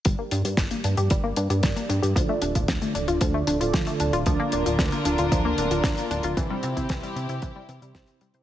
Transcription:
<<
  \new Staff \with { instrumentName = "Analog polysynth" } { \time 4/4 \key g \dorian \tempo 4 = 114 <g d' bes' d''>2~ <g d' bes' d''>8. <g d' g' d''>4~ <g d' g' d''>16 | <d d' f' a' d''>2~ <d d' f' a' d''>8. <d d' f' a' d''>4~ <d d' f' a' d''>16 | <d d' f' bes' d''>2~ <d d' f' bes' d''>8. <d d' f' bes' d''>4~ <d d' f' bes' d''>16 | r2 r8. <c c' e' g' c''>4~ <c c' e' g' c''>16 | }
  \new Staff \with { instrumentName = "String section" } { \time 4/4 \key g \dorian r1 | r1 | <d d' f' bes'>1 | <c' e' g'>1 | }
  \new Staff \with { instrumentName = "Synth arpeggio sound" } { \time 4/4 \key g \dorian g16 bes16 d'16 g'16 g16 bes16 d'16 g'16 g16 bes16 d'16 g'16 g16 bes16 d'16 g'16 | f16 a16 d'16 f'16 f16 a16 d'16 f'16 f16 a16 d'16 f'16 f16 a16 d'16 f'16 | f16 bes16 d'16 f'16 f16 bes16 d'16 f'16 f16 bes16 d'16 f'16 f16 bes16 d'16 f'16 | e16 g16 c'16 e'16 e16 g16 c'16 e'16 e16 g16 e16 g16 c'16 c'16 g16 c''16 | }
  \new Staff \with { instrumentName = "Analog synth bass" } { \clef bass \time 4/4 \key g \dorian g,,16 r16 g,16 g,16 g,,16 r16 g,16 g,16 g,,8 g,16 g,16 g,,16 r16 g,16 g,16 | d,16 r16 d,,16 d,,16 d,16 r16 d,,16 d,,16 d,8 d,,16 d,,16 d,16 r16 d,,16 d,,16 | d,16 r16 d,,16 d,,16 d,16 r16 d,,16 d,,16 d,8 d,,16 d,,16 d,16 r16 d,,16 d,,16 | c,16 r16 c16 c16 c,16 r16 c16 c16 c,16 r16 c16 c16 c,16 r16 c16 c16 | }
  \new DrumStaff \with { instrumentName = "Drums" } \drummode { \time 4/4 <hh bd>8 hh16 hh16 <hh bd sn>16 hh16 hh16 hh16 <hh bd>8 hh16 hh16 <hh bd sn>16 hh16 hh16 hh16 | <hh bd>8 hh16 <hh bd>16 <hh bd sn>16 hh16 hh16 hh16 <hh bd>8 hh16 hh16 <hh bd sn>16 hh16 hh16 hh16 | <hh bd>8 hh16 hh16 <hh bd sn>16 hh16 hh16 hh16 <hh bd>8 hh16 hh16 <hh bd sn>16 hh16 hh16 hh16 | <hh bd>8 hh16 <hh bd>16 <hh bd sn>16 hh16 hh16 hh16 <hh bd>8 hh16 hh16 <hh bd sn>16 hh16 hh16 hh16 | }
>>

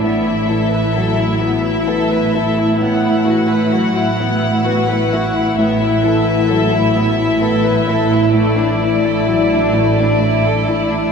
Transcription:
<<
  \new Staff \with { instrumentName = "Violin section" } { \time 3/4 \key d \lydian \tempo 4 = 65 e''2. | fis''2. | e''2. | d''2. | }
  \new Staff \with { instrumentName = "Viola section" } { \time 3/4 \key d \lydian e'2.~ | e'2. | e'2.~ | e'2. | }
  \new Staff \with { instrumentName = "Violin section" } { \time 3/4 \key d \lydian b16 e'16 a'16 b'16 a'16 e'16 b16 e'16 a'16 b'16 a'16 e'16 | b16 e'16 fis'16 b'16 fis'16 e'16 b16 e'16 fis'16 b'16 fis'16 e'16 | b16 e'16 a'16 b'16 a'16 e'16 b16 e'16 a'16 b'16 a'16 e'16 | a16 d'16 e'16 a'16 e'16 d'16 a16 d'16 e'16 a'16 e'16 d'16 | }
  \new Staff \with { instrumentName = "Grand piano" } { \clef bass \time 3/4 \key d \lydian a,8 e8 fis8 e8 b8 e'8 | a,8 e8 fis8 e8 b8 e'8 | a,8 e8 fis8 e8 b8 e'8 | a,8 e8 fis8 e8 d'8 e'8 | }
  \new Staff \with { instrumentName = "Cello section" } { \clef bass \time 3/4 \key d \lydian a,2.~ | a,2. | a,2.~ | a,2. | }
  \new Staff \with { instrumentName = "Double bass section" } { \clef bass \time 3/4 \key d \lydian a,,2.~ | a,,2. | a,,2.~ | a,,2. | }
>>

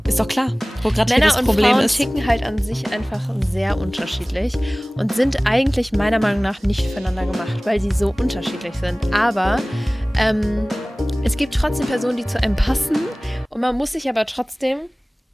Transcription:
<<
  \new Staff \with { instrumentName = "FM electric piano" } { \time 4/4 \key bes \dorian \tempo 4 = 107 << { r1 | r1 | r1 | r1 |
r2 r8 <f' bes'>16 <aes' des''>16 <bes' ees''>16 <c'' f''>8 r16 | r1 | } \\ { <des' f' aes' c''>8. r4. r16 <des' f' aes' c''>8. r16 <d' ees' g' bes'>8~ | <d' ees' g' bes'>4 r4. <d' ees' g' bes'>8. r8. | <d' ees' g' bes'>8. r4. r16 <d' ees' g' bes'>8. r8. | <des' f' aes' c''>16 r8 <des' f' aes' c''>8. r4 <des' f' aes' bes'>8. r8. |
<des' f' aes' c''>16 r8 <des' f' aes' c''>8. r2 <d' ees' g' bes'>8~ | <d' ees' g' bes'>8 r16 <d' ees' g' bes'>8. r4 <d' ees' g' bes'>8. r8. | } >> }
  \new Staff \with { instrumentName = "String section" } { \time 4/4 \key bes \dorian r1 | r1 | r1 | <aes bes des'>1~ |
<aes bes des'>2.~ <aes bes des'>8 <c ees d''>8~ | <c ees d''>1 | }
  \new Staff \with { instrumentName = "Analog synth bass" } { \clef bass \time 4/4 \key bes \dorian bes,,8 r16 bes,16 r16 bes,,16 bes,8 f,8 des,8 r16 aes,,16 c,16 ces,16 | c,8 r16 c16 r16 c,16 c8 g,8 ees,8 r16 c,16 bes,,16 ces,16 | c,8 r16 c16 r16 c,16 c8 g,16 r16 ees,16 c,16 c16 c,16 r16 a,,16 | bes,,16 r8 bes,,16 bes,16 bes,16 r16 bes,,16 des,8 bes,,8 r8 a,,8 |
bes,,16 r8 bes,,16 bes,16 bes,16 r16 bes,,16 des,8 bes,,8 r8 c,8~ | c,16 r8 c,16 c16 c16 r16 g,16 c,8 des,8 r8 ces,8 | }
  \new DrumStaff \with { instrumentName = "Drums" } \drummode { \time 4/4 <hh bd>8 hh8 <hc hh sn>8 <hh bd>8 <hh bd>8 <hh bd>8 <hc hh sn>8 hh16 hh16 | <hh bd>16 hh16 <hh bd>8 <hc hh sn>8 hh8 <hh bd>8 <hh bd>8 <hc hh sn>8 hh8 | <hh bd>8 hh8 <hc hh sn>8 <hh bd>8 <hh bd>8 <hh bd>8 <hc hh sn>8 hho16 bd16 | <cymc bd>8 <hh bd>8 <hc hh sn>8 hh8 <hh bd>8 <hh bd>8 <hc hh sn>8 hh16 hh16 |
<hh bd>16 hh16 hh8 <hc hh sn>8 <hh bd>8 <hh bd>8 <hh bd>8 <hc hh sn>8 hh16 hh16 | <hh bd>16 hh16 <hh bd>8 <hc hh sn>8 hh8 <hh bd>8 <hh bd>8 <hc hh sn>8 hh8 | }
>>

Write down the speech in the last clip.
Ist doch klar, wo gerade das und Problem Frauen ist. ticken halt an sich einfach sehr unterschiedlich und sind eigentlich meiner Meinung nach nicht füreinander gemacht, weil sie so unterschiedlich sind. Aber ähm, es gibt trotzdem Personen, die zu einem passen und man muss sich aber trotzdem